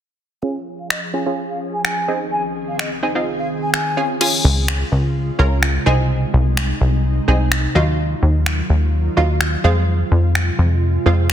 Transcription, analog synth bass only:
4.44 4.84 C#2 loud
4.92 5.31 C#2 medium
5.39 5.78 C#2 loud
5.86 6.25 C2 medium
6.33 6.73 C2 loud
6.81 7.20 C2 loud
7.28 7.67 C2 loud
7.75 8.14 D#2 medium
8.22 8.62 D#2 loud
8.70 9.09 D#2 loud
9.17 9.56 D#2 medium
9.64 10.03 F2 medium
10.11 10.51 F2 loud
10.59 10.98 F2 loud
11.06 11.32 F2 medium

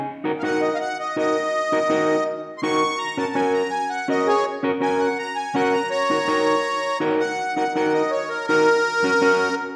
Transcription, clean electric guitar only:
0.24 0.31 D#4 medium
0.24 0.31 F#4 medium
0.24 0.31 A#4 medium
0.43 0.69 D#4 medium
0.43 0.69 F#4 medium
0.43 0.69 A#4 medium
1.16 1.36 D#4 medium
1.16 1.36 F#4 medium
1.16 1.36 A#4 medium
1.72 1.78 D#4 medium
1.72 1.78 F#4 medium
1.72 1.79 A#4 medium
1.90 2.15 D#4 medium
1.90 2.16 F#4 medium
1.90 2.16 A#4 medium
2.63 2.82 D#4 medium
2.63 2.83 F#4 medium
2.63 2.82 A#4 medium
3.17 3.24 C#4 medium
3.17 3.24 F#4 medium
3.17 3.25 A#4 medium
3.35 3.61 C#4 medium
3.35 3.62 F#4 medium
3.35 3.62 A#4 medium
4.08 4.28 C#4 medium
4.08 4.28 F#4 medium
4.08 4.29 A#4 medium
4.63 4.70 C#4 medium
4.63 4.71 F#4 medium
4.63 4.71 A#4 medium
4.80 5.07 C#4 medium
4.80 5.08 F#4 medium
4.80 5.08 A#4 medium
5.55 5.75 C#4 medium
5.55 5.75 F#4 medium
5.55 5.75 A#4 medium
6.10 6.17 D#4 medium
6.10 6.17 F#4 medium
6.10 6.17 A#4 medium
6.28 6.54 D#4 medium
6.28 6.54 F#4 medium
6.28 6.55 A#4 medium
7.00 7.21 D#4 medium
7.00 7.21 F#4 medium
7.00 7.21 A#4 loud
7.57 7.63 D#4 medium
7.57 7.64 F#4 medium
7.57 7.64 A#4 medium
7.75 8.01 D#4 medium
7.75 8.02 F#4 medium
7.75 8.02 A#4 medium
8.49 8.68 D#4 medium
8.49 8.68 F#4 medium
8.49 8.69 A#4 medium
9.04 9.10 C#4 medium
9.04 9.10 F#4 medium
9.04 9.11 A#4 medium
9.22 9.48 C#4 medium
9.22 9.48 F#4 medium
9.22 9.48 A#4 loud

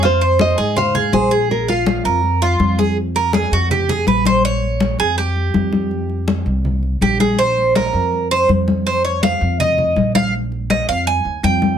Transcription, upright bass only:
0.00 0.52 F2 medium
0.58 1.09 G#2 medium
1.12 1.99 A#1 loud
2.04 2.56 F2 medium
2.59 3.46 F2 loud
3.51 4.03 F2 medium
4.06 4.93 A#1 medium
4.99 5.50 F2 medium
5.54 6.41 F2 loud
6.46 6.98 C2 medium
7.01 7.88 A#1 medium
7.93 8.45 F2 medium
8.48 9.35 F2 medium
9.41 9.93 F2 medium
9.96 10.82 A#1 medium
10.88 11.23 F2 medium
11.25 11.42 D#2 medium
11.43 11.77 F2 loud

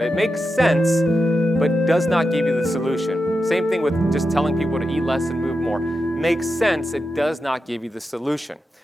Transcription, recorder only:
0.00 0.58 D5 medium
0.60 1.08 C5 medium
1.06 1.57 B4 soft
1.55 2.09 C5 medium
2.08 2.67 B4 soft
2.65 2.78 A4 soft
2.77 2.88 G4 soft
2.87 3.90 A4 soft
3.91 7.20 E4 soft

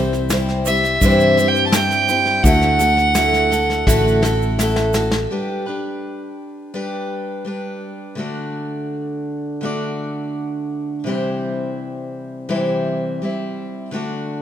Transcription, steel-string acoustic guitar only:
0.00 0.29 G3 medium
0.00 0.31 C4 soft
0.00 0.31 E4 medium
0.00 0.30 C5 medium
0.31 0.66 G3 medium
0.31 0.67 C4 medium
0.31 0.66 E4 medium
0.31 0.64 C5 medium
0.65 1.02 G3 soft
0.65 1.03 C4 soft
0.65 1.02 E4 soft
0.65 1.01 C5 soft
1.02 1.38 C3 medium
1.02 1.38 E3 medium
1.02 1.38 G3 medium
1.02 1.38 C4 medium
1.02 1.38 E4 medium
1.02 1.36 C5 medium
1.37 1.72 G3 soft
1.37 1.73 C4 soft
1.37 1.74 E4 medium
1.37 1.73 C5 medium
1.73 2.09 G3 medium
1.73 2.09 C4 medium
1.73 2.08 E4 medium
1.73 2.07 C5 medium
2.09 2.44 G3 soft
2.09 2.45 C4 soft
2.09 2.45 E4 soft
2.09 2.44 C5 soft
2.44 2.80 D3 medium
2.44 2.80 A3 medium
2.44 2.81 E4 medium
2.44 2.80 F#4 medium
2.44 2.78 A4 medium
2.79 3.15 E4 soft
2.79 3.16 F#4 soft
2.79 3.15 A4 medium
3.15 3.51 A3 medium
3.15 3.52 E4 medium
3.15 3.50 F#4 medium
3.15 3.49 A4 medium
3.51 3.86 E4 medium
3.51 3.86 F#4 medium
3.51 3.87 A4 medium
3.87 4.23 D3 medium
3.87 4.23 A3 medium
3.87 4.23 E4 medium
3.87 4.23 F#4 medium
3.87 4.21 A4 medium
4.22 4.59 E4 medium
4.22 4.59 F#4 medium
4.22 4.58 A4 medium
4.58 4.94 A3 medium
4.58 4.95 E4 medium
4.58 4.94 F#4 medium
4.63 4.94 A4 medium
4.95 5.31 E4 soft
4.95 5.31 F#4 medium
4.95 5.30 A4 medium
5.31 5.66 G3 medium
5.31 5.66 D4 medium
5.31 5.67 G4 medium
5.31 5.65 B4 medium
5.66 6.73 D4 soft
5.66 6.74 G4 soft
5.66 6.73 B4 soft
6.74 7.43 G3 medium
6.74 7.45 D4 medium
6.74 7.46 G4 medium
6.74 7.46 B4 medium
7.45 8.16 G3 soft
7.45 8.17 D4 medium
7.45 8.18 G4 medium
7.45 8.18 B4 medium
8.15 9.59 D3 medium
8.15 9.60 A3 medium
8.15 9.61 D4 medium
8.15 9.61 F#4 medium
8.20 9.62 D5 medium
9.61 11.04 D3 medium
9.61 11.05 A3 medium
9.61 11.05 D4 medium
9.61 11.06 F#4 medium
9.65 11.06 D5 medium
11.04 12.47 C3 medium
11.04 12.48 E3 medium
11.04 12.48 G3 medium
11.04 12.49 C4 medium
11.08 12.49 E4 medium
11.08 12.49 C5 medium
12.49 13.20 C3 medium
12.49 13.20 E3 medium
12.49 13.20 G3 medium
12.49 13.21 C4 medium
12.49 13.21 E4 medium
12.49 13.21 C5 medium
13.22 13.92 G3 soft
13.22 13.93 C4 medium
13.22 13.93 E4 medium
13.22 13.94 C5 medium
13.91 14.41 D3 medium
13.91 14.41 A3 medium
13.91 14.41 D4 medium
13.91 14.41 F#4 medium
13.96 14.41 D5 medium

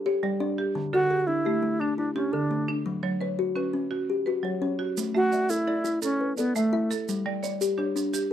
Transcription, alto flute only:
0.94 1.29 F#4 loud
1.27 1.81 E4 medium
1.80 1.97 D4 medium
1.97 2.14 D4 medium
2.15 2.34 C#4 medium
2.32 2.72 D4 medium
5.16 5.51 F#4 loud
5.50 6.02 E4 medium
6.03 6.36 C#4 medium
6.38 6.54 B3 medium
6.56 6.93 A3 medium

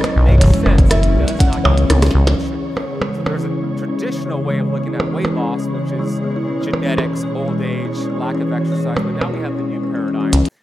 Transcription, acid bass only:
0.16 0.37 B1 loud
0.41 0.51 F#1 loud
0.66 1.17 F#1 medium
1.16 1.26 C#2 loud
1.65 1.86 C#2 loud
1.90 2.10 C#2 medium
2.15 2.35 C#2 loud
10.33 10.43 C#2 loud

